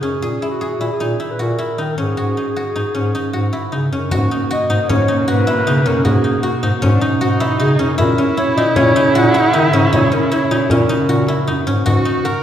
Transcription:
0.00 0.19 F#2 medium
0.00 1.97 C#4 medium
0.00 0.48 D#4 medium
0.00 1.39 F#4 medium
0.00 0.47 G#4 medium
0.22 0.39 A#2 medium
0.22 0.61 G#4 medium
0.42 0.80 E4 medium
0.51 0.87 F#4 medium
0.61 2.88 G#4 medium
0.79 0.88 A#2 medium
0.79 1.06 E4 medium
0.93 1.33 G#4 medium
0.99 1.17 A#2 medium
0.99 1.26 D#4 medium
1.20 1.58 E4 medium
1.31 1.43 B4 medium
1.39 1.56 A#2 medium
1.39 2.17 F#4 medium
1.39 2.02 A#4 medium
1.58 1.84 E4 medium
1.78 1.95 D#3 medium
1.78 2.37 D#4 medium
1.98 2.15 G#2 medium
1.98 2.94 C#4 medium
1.98 3.74 G#4 medium
2.17 2.34 G#2 medium
2.17 2.56 F#4 medium
2.37 2.75 D#4 soft
2.56 3.33 F#4 medium
2.75 2.84 G#2 medium
2.75 3.14 D#4 medium
2.95 3.12 G#2 medium
2.95 3.92 C#4 medium
3.15 3.59 D#4 medium
3.33 3.51 G#2 medium
3.33 4.11 F#4 medium
3.53 3.78 E4 medium
3.72 3.89 C#3 medium
3.72 4.31 D#4 medium
3.92 4.09 F#2 medium
3.92 4.89 C#4 medium
4.10 4.28 G#2 medium
4.10 12.43 A#2 medium
4.10 7.94 B2 medium
4.10 6.84 A#3 medium
4.10 7.95 F#4 medium
4.10 4.50 F#4 medium
4.10 4.48 F#4 medium
4.10 frame drum medium
4.31 4.69 D#4 medium
4.51 5.27 F#4 medium
4.51 4.90 D#5 medium
4.69 4.78 G#2 medium
4.69 5.08 D#4 medium
4.69 frame drum soft
4.88 5.06 G#2 medium
4.88 5.85 C#4 medium
4.88 5.19 C#5 medium
4.88 frame drum medium
5.08 5.53 D#4 medium
5.19 5.30 C#5 medium
5.28 5.45 G#2 medium
5.28 6.04 F#4 medium
5.28 5.89 B4 loud
5.47 5.73 E4 medium
5.47 frame drum soft
5.67 5.84 C#3 medium
5.67 6.24 D#4 medium
5.86 6.03 F#2 medium
5.86 6.82 C#4 medium
5.86 6.06 A#4 medium
6.05 6.23 G#2 medium
6.05 6.43 F#4 medium
6.05 6.42 G#4 medium
6.05 frame drum medium
6.24 6.62 D#4 medium
6.43 6.79 F#4 medium
6.43 7.21 F#4 medium
6.63 6.72 G#2 medium
6.63 7.01 D#4 medium
6.63 frame drum soft
6.82 7.00 G#2 loud
6.82 7.79 C#4 medium
6.82 6.95 C#4 medium
6.82 frame drum medium
6.95 7.04 D4 medium
7.01 7.46 D#4 medium
7.01 7.98 D#4 medium
7.21 7.38 G#2 medium
7.21 9.15 F#4 medium
7.40 7.66 E4 medium
7.40 frame drum soft
7.59 7.77 C#3 medium
7.59 8.04 D#4 medium
7.59 7.96 G#4 medium
7.79 7.96 F#2 medium
7.79 8.18 C#4 medium
7.98 8.16 A#2 medium
7.98 11.83 C#3 medium
7.98 8.37 E4 medium
7.98 11.63 E4 loud
7.98 9.91 G#4 medium
7.98 8.35 A#4 medium
7.98 frame drum medium
8.18 8.76 C#4 medium
8.37 8.63 E4 medium
8.37 8.56 C#5 medium
8.56 8.65 A#2 medium
8.56 8.95 D#4 medium
8.56 8.75 D#5 medium
8.56 frame drum soft
8.75 8.93 A#2 medium
8.75 9.73 C#4 medium
8.75 9.19 C#5 loud
8.75 frame drum medium
8.96 9.40 D#4 medium
9.14 9.32 A#2 loud
9.14 11.09 F#4 medium
9.14 9.55 F#5 loud
9.34 9.59 E4 medium
9.34 frame drum soft
9.53 9.71 D#3 loud
9.53 9.99 D#4 medium
9.53 9.93 E5 medium
9.72 9.90 G#2 medium
9.72 10.11 C#4 medium
9.92 10.09 A#2 medium
9.92 10.31 E4 medium
9.92 11.84 F#4 medium
9.92 10.15 C#5 medium
9.92 frame drum medium
10.12 10.70 C#4 medium
10.12 10.35 A#4 medium
10.31 10.57 E4 medium
10.31 10.72 C#5 medium
10.31 frame drum soft
10.50 10.59 A#2 medium
10.50 10.89 D#4 medium
10.69 10.87 A#2 loud
10.69 11.66 C#4 medium
10.69 11.48 A#4 medium
10.69 frame drum medium
10.89 11.34 D#4 medium
11.07 11.25 A#2 medium
11.07 11.85 F#4 medium
11.07 frame drum soft
11.27 11.53 E4 medium
11.27 frame drum soft
11.47 11.65 F#2 medium
11.47 12.05 D#4 medium
11.66 11.84 G#2 medium
11.66 12.43 C#4 medium
11.85 12.02 G#2 medium
11.85 12.43 B2 medium
11.85 12.25 F#4 medium
11.85 12.27 F#4 medium
11.85 12.43 F#4 medium
11.85 frame drum medium
12.05 12.43 D#4 medium
12.25 12.43 F#4 medium
12.25 12.43 A#4 loud

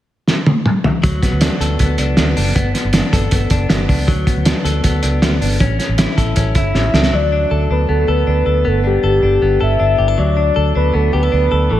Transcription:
0.28 snare medium
0.46 high tom medium
0.66 mid tom medium
0.84 floor tom medium
1.03 1.19 D2 medium
1.03 2.56 F#3 medium
1.03 kick loud
1.03 closed hi-hat medium
1.22 1.80 B3 medium
1.22 kick medium
1.22 snare soft
1.22 closed hi-hat medium
1.32 1.48 D2 medium
1.41 1.98 D4 medium
1.41 snare loud
1.41 closed hi-hat loud
1.60 1.76 D2 medium
1.60 2.77 A4 medium
1.60 closed hi-hat medium
1.79 1.95 D2 loud
1.79 2.17 B3 medium
1.79 kick medium
1.79 closed hi-hat medium
1.98 2.14 C#2 medium
1.98 2.36 D4 medium
1.98 closed hi-hat medium
2.17 2.33 D2 medium
2.17 2.55 B3 medium
2.17 snare medium
2.17 closed hi-hat medium
2.37 2.52 F#1 medium
2.37 2.93 D4 medium
2.37 open hi-hat medium
2.55 2.71 G1 medium
2.55 2.74 B3 medium
2.55 kick loud
2.55 closed hi-hat medium
2.74 3.31 B3 medium
2.74 snare soft
2.74 closed hi-hat medium
2.84 3.00 G1 medium
2.93 3.50 D4 medium
2.93 snare loud
2.93 closed hi-hat loud
3.13 3.28 G1 medium
3.13 4.30 A4 medium
3.13 kick medium
3.13 closed hi-hat medium
3.31 3.47 G1 medium
3.31 3.68 B3 medium
3.31 kick medium
3.31 closed hi-hat medium
3.50 3.66 F#1 medium
3.50 3.87 D4 medium
3.50 kick medium
3.50 closed hi-hat medium
3.69 3.85 G1 medium
3.69 4.11 B3 medium
3.69 snare medium
3.69 closed hi-hat medium
3.88 4.05 C#2 medium
3.88 4.11 D4 medium
3.88 kick medium
3.88 open hi-hat medium
4.08 4.23 D2 medium
4.08 5.60 F#3 medium
4.08 kick loud
4.08 closed hi-hat medium
4.27 4.82 B3 medium
4.27 kick medium
4.27 closed hi-hat medium
4.36 4.52 D2 medium
4.45 5.01 D4 medium
4.45 snare loud
4.45 closed hi-hat loud
4.65 4.80 D2 loud
4.65 6.17 A4 medium
4.65 closed hi-hat medium
4.84 5.00 D2 medium
4.84 5.21 B3 medium
4.84 kick medium
4.84 closed hi-hat medium
5.02 5.19 C#2 medium
5.02 5.40 D4 medium
5.02 closed hi-hat medium
5.22 5.38 D2 medium
5.22 5.60 B3 medium
5.22 snare medium
5.22 closed hi-hat medium
5.41 5.57 G1 medium
5.41 5.64 D4 medium
5.41 open hi-hat medium
5.60 5.76 A1 medium
5.60 5.78 C#4 medium
5.60 kick loud
5.60 closed hi-hat medium
5.79 6.36 C#4 soft
5.79 snare soft
5.79 closed hi-hat medium
5.89 6.04 A1 medium
5.98 6.55 E4 medium
5.98 snare loud
5.98 closed hi-hat loud
6.17 6.33 A1 medium
6.17 7.51 A4 medium
6.17 kick medium
6.17 closed hi-hat medium
6.36 6.52 A1 medium
6.36 6.74 C#4 medium
6.36 kick medium
6.36 closed hi-hat medium
6.55 6.71 G1 medium
6.55 6.93 E4 medium
6.55 7.16 E5 loud
6.55 kick medium
6.55 closed hi-hat medium
6.74 6.90 A1 medium
6.74 7.17 C#4 medium
6.74 snare soft
6.93 7.09 C#2 medium
6.93 7.04 D4 medium
6.93 snare medium
7.03 7.17 E4 soft
7.03 snare medium
7.13 7.44 D2 medium
7.13 8.65 F#3 medium
7.13 7.71 D5 loud
7.32 7.70 D4 medium
7.51 7.67 D2 medium
7.51 8.08 A4 medium
7.70 7.86 D2 medium
7.70 8.27 D4 medium
7.70 7.80 B4 medium
7.89 8.05 D2 medium
7.89 8.64 B3 medium
7.89 8.11 A4 medium
8.08 8.24 D2 medium
8.08 8.46 A4 medium
8.08 8.28 B4 loud
8.27 8.43 D2 medium
8.27 8.84 D4 medium
8.27 8.69 B4 medium
8.46 8.66 D2 medium
8.46 9.03 A4 medium
8.65 8.96 G1 medium
8.65 9.42 B3 medium
8.65 8.85 A4 medium
8.84 9.22 D4 medium
8.84 9.03 G4 medium
9.03 9.19 G1 medium
9.03 9.58 G4 medium
9.03 9.60 A4 medium
9.23 9.38 G1 medium
9.23 9.78 D4 medium
9.42 9.57 G1 medium
9.42 10.22 B3 medium
9.61 9.77 G1 medium
9.61 9.98 A4 medium
9.61 10.15 E5 loud
9.80 9.96 G1 medium
9.80 10.22 D4 medium
9.98 10.15 G1 medium
9.98 10.08 G4 medium
10.08 10.22 A4 soft
10.18 10.49 D2 medium
10.18 11.70 F#3 medium
10.18 10.72 D5 loud
10.37 10.74 D4 soft
10.56 10.72 D2 medium
10.56 11.13 A4 medium
10.75 10.91 D2 medium
10.75 11.31 D4 medium
10.75 10.96 B4 loud
10.94 11.10 D2 medium
10.94 11.74 B3 medium
10.94 11.15 A4 loud
11.13 11.29 D2 medium
11.13 11.23 G4 medium
11.13 11.33 B4 medium
11.23 11.50 A4 medium
11.32 11.49 D2 medium
11.32 11.74 D4 medium
11.32 11.73 B4 medium
11.52 11.68 D2 medium
11.52 11.79 A4 medium
11.70 11.79 A1 medium
11.70 11.79 E3 medium
11.70 11.79 A4 medium

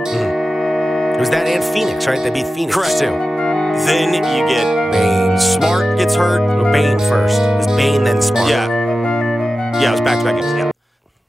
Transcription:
0.05 2.61 D#3 medium
0.05 2.48 A#3 medium
0.05 2.53 F#4 medium
0.05 2.50 D#5 medium
0.05 tambourine medium
1.46 tambourine soft
1.81 tambourine soft
2.16 tambourine soft
2.85 4.94 D#3 medium
2.85 3.50 A#3 medium
2.85 4.24 F#4 medium
2.85 3.17 D#5 loud
2.85 tambourine medium
3.19 3.25 F#5 medium
3.37 3.54 F5 medium
3.53 4.26 G#3 medium
3.53 3.72 F#5 medium
3.70 3.86 D#5 medium
3.87 3.93 F5 medium
4.05 4.11 G#5 medium
4.22 5.61 A#3 medium
4.22 5.60 A#4 medium
4.22 4.39 F#5 loud
4.22 tambourine soft
4.39 4.55 A#5 medium
4.56 4.74 G#5 medium
4.56 tambourine medium
4.75 4.90 F5 medium
4.91 5.61 F#2 medium
4.91 5.25 F#5 loud
4.91 tambourine medium
5.26 5.60 F#5 loud
5.60 8.32 G#2 medium
5.60 6.28 B3 medium
5.60 7.01 G#4 medium
5.60 5.66 F5 loud
5.60 tambourine medium
5.79 5.96 D5 medium
5.96 6.16 D#5 medium
6.14 6.31 F5 medium
6.29 7.00 B3 medium
6.29 6.47 D#5 medium
6.48 6.54 F#5 medium
6.64 6.81 F5 loud
6.83 6.97 D5 medium
6.98 7.34 G#3 medium
6.98 7.66 B4 medium
6.98 7.99 D#5 medium
6.98 tambourine medium
7.33 7.66 A#3 medium
7.33 tambourine soft
7.66 8.00 B3 medium
7.66 8.37 G#4 medium
7.66 tambourine soft
8.01 8.37 B3 medium
8.35 10.38 A#2 medium
8.35 9.06 A#3 medium
8.35 9.45 F4 medium
8.35 8.41 D5 loud
8.35 tambourine medium
8.53 8.59 B4 medium
8.67 8.85 D5 loud
8.87 8.93 D#5 medium
9.03 9.49 D4 medium
9.03 9.23 F5 loud
9.21 9.38 D5 medium
9.39 9.55 D#5 medium
9.57 9.72 F#5 medium
9.72 10.43 D4 medium
9.72 10.71 F4 medium
9.72 9.89 F5 loud
9.72 tambourine medium
9.90 10.08 D#5 medium
10.06 10.24 F5 medium
10.06 tambourine medium
10.25 10.40 D#5 medium
10.41 10.71 D3 medium
10.41 10.71 A#3 medium
10.41 10.60 D5 medium
10.41 tambourine soft
10.59 10.71 D#5 medium

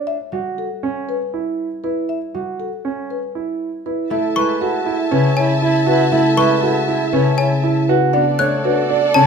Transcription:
0.00 2.21 A3 medium
0.00 0.15 D4 medium
0.00 0.15 C#5 medium
0.07 0.40 E5 medium
0.32 2.33 G3 medium
0.32 0.66 F#4 medium
0.58 0.91 A4 medium
0.83 1.16 C#4 medium
1.09 1.41 B4 medium
1.34 1.67 E4 soft
1.84 2.17 E4 soft
1.84 2.17 B4 soft
2.09 2.42 E5 medium
2.34 4.13 G3 soft
2.34 2.67 F#4 soft
2.60 2.93 A4 soft
2.85 3.18 C#4 medium
3.10 3.43 B4 soft
3.35 3.68 E4 soft
3.86 4.10 E4 soft
3.86 4.19 B4 soft
4.10 6.11 A3 medium
4.10 4.44 E4 medium
4.10 4.29 E4 soft
4.10 7.85 E5 medium
4.10 4.44 E5 medium
4.10 7.85 A5 medium
4.36 6.36 G#3 medium
4.36 4.55 E4 soft
4.36 4.69 B4 medium
4.36 4.69 C#6 medium
4.61 4.80 E4 medium
4.61 4.94 F#4 medium
4.61 4.94 A4 medium
4.86 5.19 E4 medium
4.86 5.05 E4 medium
5.11 7.12 C#3 medium
5.11 5.44 C#4 medium
5.11 5.31 E4 medium
5.11 5.45 B4 medium
5.37 5.55 E4 medium
5.37 5.70 C#5 medium
5.37 5.70 G#5 medium
5.62 5.95 E4 medium
5.62 5.81 E4 medium
5.86 6.06 E4 medium
5.86 6.20 F#4 medium
5.86 6.20 B4 medium
6.12 8.38 A3 medium
6.12 6.45 E4 medium
6.12 6.31 E4 medium
6.12 6.45 E5 medium
6.37 8.16 G#3 medium
6.37 6.56 E4 medium
6.37 6.70 B4 medium
6.37 6.71 C#6 medium
6.62 6.81 E4 medium
6.62 6.96 F#4 medium
6.62 6.95 A4 medium
6.88 7.21 E4 medium
6.88 7.07 E4 medium
7.12 8.16 C#3 medium
7.12 7.46 C#4 medium
7.12 7.32 E4 medium
7.12 7.46 B4 medium
7.38 7.57 E4 soft
7.38 7.71 C#5 medium
7.38 7.71 G#5 medium
7.64 7.97 E4 medium
7.64 7.82 E4 soft
7.88 8.22 F#4 medium
7.88 8.22 B4 medium
8.13 9.26 B3 medium
8.13 8.47 D4 medium
8.13 8.33 D4 soft
8.13 9.26 A4 medium
8.13 9.26 D5 medium
8.13 8.47 F#5 medium
8.39 9.26 A3 medium
8.39 8.57 D4 soft
8.39 8.72 C#5 medium
8.39 8.72 F#6 medium
8.64 8.82 D4 medium
8.64 8.98 F#4 medium
8.64 8.98 B4 medium
8.90 9.23 D4 medium
8.90 9.08 D4 medium
9.14 9.26 C#3 medium
9.14 9.26 C#4 medium
9.14 9.26 D4 medium
9.14 9.26 C#5 medium
9.14 9.26 A5 medium

